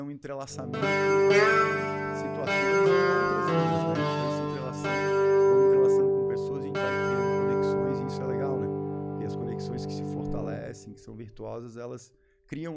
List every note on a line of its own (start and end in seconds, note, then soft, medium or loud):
0.44 6.73 G2 soft
0.44 6.73 D3 medium
0.73 0.81 A3 soft
0.82 1.30 G3 medium
1.30 2.46 A3 medium
2.47 2.85 G3 medium
2.86 3.49 F3 medium
3.48 3.95 E3 medium
3.95 4.88 D3 medium
4.84 5.97 G3 medium
6.74 10.53 G2 medium
6.74 10.53 D3 medium
6.74 10.53 G3 medium